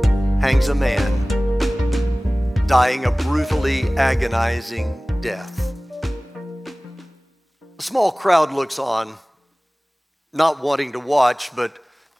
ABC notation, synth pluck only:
X:1
M:4/4
L:1/16
Q:"Swing 16ths" 1/4=95
K:Bb
V:1 name="Synth pluck"
[G,DB]3 [G,DB] z2 [G,DB] z [G,DB] z2 [G,DB] z4 | [G,EB]3 [G,EB]3 [G,EB]2 [G,EB] z2 [G,EB] z4 | [F,DB]3 [F,DB] z2 [F,DB] z [F,DB] z2 [F,DB] z4 | [F,DB]3 [F,DB]3 [F,DB]2 [F,DB] z2 [F,DB] z4 |]